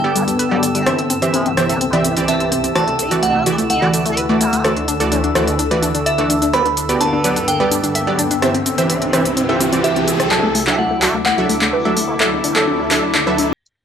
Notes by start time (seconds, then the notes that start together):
Already playing: G2 D3 B3 A4 G5 E6
0.04 G3 B3 G4 A4 D5
0.16 G3, closed hi-hat, cabasa
0.28 G3, closed hi-hat, cabasa
0.39 B4, closed hi-hat, cabasa
0.51 F#3 G3 B3 G4 D5
0.63 G3, closed hi-hat, cabasa
0.75 G3, closed hi-hat, cabasa
0.86 C2 C3 E3 C4 E4 G4 C5 E5, cross-stick, closed hi-hat, cabasa
0.98 C4, closed hi-hat
1.10 C4, closed hi-hat, cabasa
1.22 E3 C4 G4 C5 E5, closed hi-hat, cabasa
1.34 C4, closed hi-hat, cabasa
1.46 C4, closed hi-hat
1.57 E3 C4 G4 C5 E5, cross-stick, closed hi-hat, cabasa
1.69 C4, closed hi-hat, cabasa
1.81 C4, closed hi-hat, cabasa
1.93 E3 C4 G4 D5 E5, closed hi-hat
2.04 C4, closed hi-hat, cabasa
2.17 E3 C4 G4 D5, closed hi-hat, cabasa
2.28 E3 C4 G4 E5 A5, closed hi-hat, cabasa
2.40 C4, closed hi-hat
2.52 C4, closed hi-hat, cabasa
2.64 C4, closed hi-hat, cabasa
2.75 D2 D3 E3 A3 E4 F#4 A4 D5 A5, cross-stick, closed hi-hat, cabasa
2.88 A3, closed hi-hat
2.99 A3, closed hi-hat, cabasa
3.11 E3 A3 F#4 D5, closed hi-hat, cabasa
3.23 A3 F#5, closed hi-hat, cabasa
3.35 A3
3.46 E3 A3 F#4 D5, closed hi-hat, cabasa
3.58 A3, closed hi-hat, cabasa
3.70 A3 F#5, closed hi-hat, cabasa
3.82 E3 A3 F#4 D5
3.94 A3, closed hi-hat, cabasa
4.06 A3, closed hi-hat, cabasa
4.17 B4, closed hi-hat, cabasa
4.29 E3 A3 F#4 D5
4.41 A3, closed hi-hat, cabasa
4.53 A3, closed hi-hat, cabasa
4.64 E3 A3 F#4 A4 D5, cross-stick, closed hi-hat, cabasa
4.77 D4, closed hi-hat
4.88 D4, closed hi-hat, cabasa
5.00 E3 A3 F#4 A4 D5, closed hi-hat, cabasa
5.12 D4, closed hi-hat, cabasa
5.24 D4, closed hi-hat
5.35 E3 A3 F#4 A4 D5, cross-stick, closed hi-hat, cabasa
5.47 D4, closed hi-hat, cabasa
5.59 D4, closed hi-hat, cabasa
5.71 E3 A3 F#4 B4 D5, closed hi-hat
5.83 D4, closed hi-hat, cabasa
5.95 D4, closed hi-hat, cabasa
6.06 D5 E5, closed hi-hat, cabasa
6.18 E3 A3 D4 F#4 D5, closed hi-hat
6.30 D4, closed hi-hat, cabasa
6.42 D4, closed hi-hat, cabasa
6.53 G2 F#3 B3 G4 B4 D5 B5, cross-stick, closed hi-hat, riser, cabasa
6.66 D4, closed hi-hat
6.77 D4, closed hi-hat, cabasa
6.89 B3 F#4 G4 B4 D5, closed hi-hat, cabasa
7.01 D4 A5, closed hi-hat, cabasa
7.13 D4
7.24 F#3 B3 G4 B4 D5, closed hi-hat, cabasa
7.36 D4, closed hi-hat, cabasa
7.48 D4 G5, closed hi-hat, cabasa
7.60 G3 B3 G4 B4 D5
7.71 D4, closed hi-hat, cabasa
7.84 D4, closed hi-hat, cabasa
7.95 E5, closed hi-hat, cabasa
8.07 F#3 B3 D4 G4 D5
8.19 D4, closed hi-hat, cabasa
8.31 D4, closed hi-hat, cabasa
8.42 C2 C3 E3 C4 E4 G4 C5 E5, cross-stick, closed hi-hat, cabasa
8.54 C4, closed hi-hat
8.66 C4, closed hi-hat, cabasa
8.78 E3 C4 G4 C5 E5, closed hi-hat, cabasa
8.90 C4, closed hi-hat, cabasa
9.02 C4, closed hi-hat
9.13 E3 C4 G4 B4 E5, cross-stick, closed hi-hat, cabasa
9.25 C4, closed hi-hat, cabasa
9.37 C4, closed hi-hat, cabasa
9.49 E3 C4 G4 A4 E5
9.60 C4, closed hi-hat, cabasa
9.73 E3 C4 G4 D5, closed hi-hat, cabasa
9.84 E3 C4 G4 E5 A5, closed hi-hat, cabasa
9.96 C4, closed hi-hat
10.08 C4, closed hi-hat, cabasa
10.20 C4, cross-stick, closed hi-hat, cabasa
10.31 D2 D3 F#3 D4 E4 F#4 A4 E5 A5 D6, clap, riser
10.43 A3
10.55 A3, open hi-hat
10.67 F#3 D4 F#4 A4 E5, clap
10.78 A3 F#5
10.91 A3
11.02 F#3 D4 F#4 A4 E5, clap, open hi-hat
11.14 A3
11.26 A3 F#5, clap
11.38 F#3 D4 F#4 A4 E5
11.49 A3, open hi-hat
11.62 A3, clap
11.73 B4
11.85 F#3 A3 D4 A4 E5
11.97 A3, open hi-hat
12.09 A3
12.20 F#3 D4 A4 E5, clap
12.32 D4
12.44 D4, open hi-hat
12.56 F#3 D4 A4 E5, clap
12.68 D4
12.80 D4
12.91 F#3 D4 A4 E5, clap, open hi-hat
13.03 D4
13.15 D4, clap
13.27 F#3 D4 A4 B4 E5
13.38 D4, open hi-hat